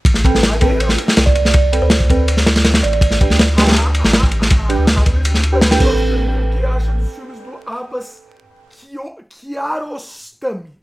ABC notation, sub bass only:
X:1
M:4/4
L:1/16
Q:1/4=162
K:Am
V:1 name="Sub bass" clef=bass
A,,,8- A,,,2 z2 C,,4- | C,,3 D,,8- D,,3 A,,,2- | A,,,3 D,,8 A,,,4- A,,,- | A,,,3 D,,8- D,,3 A,,,2- |
A,,,12 z4 | z16 |]